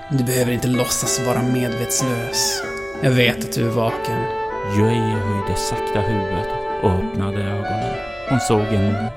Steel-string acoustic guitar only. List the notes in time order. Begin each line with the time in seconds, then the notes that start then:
0.41 A2
0.74 C#5
1.06 G4
1.35 A3
1.69 C#5
1.99 G4
2.32 A2
2.63 C#5
2.95 G4
3.25 A3
3.60 C#5
3.89 G4
4.20 A2
4.52 G4
4.83 G4
5.12 A3
5.46 G4
5.77 G4
6.07 A2
6.37 G4
6.70 G4
7.01 A3
7.32 C#5
7.65 E4
7.82 G4
7.95 A2
8.27 C#5
8.58 G4
8.88 A3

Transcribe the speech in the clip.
Du behöver inte låtsas vara medvetslös. Jag vet att du är vaken. Yuei höjde sakta huvudet och öppnade ögonen. Hon såg en